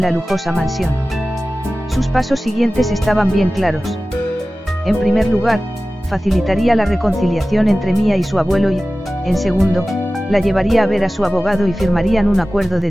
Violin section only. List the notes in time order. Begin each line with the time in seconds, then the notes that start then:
Already playing: A3 G4 E5
1.92 D#5
3.01 G#4 C#5
4.12 G#3 F#4 D#5
6.31 C4 E5
7.41 B3 A#4 D#5
8.51 B3 E4 D5
10.70 C#4 F#4 D#5
11.80 A3 C5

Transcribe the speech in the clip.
la lujosa mansión. Sus pasos siguientes estaban bien claros. En primer lugar, facilitaría la reconciliación entre Mía y su abuelo y, en segundo, la llevaría a ver a su abogado y firmarían un acuerdo de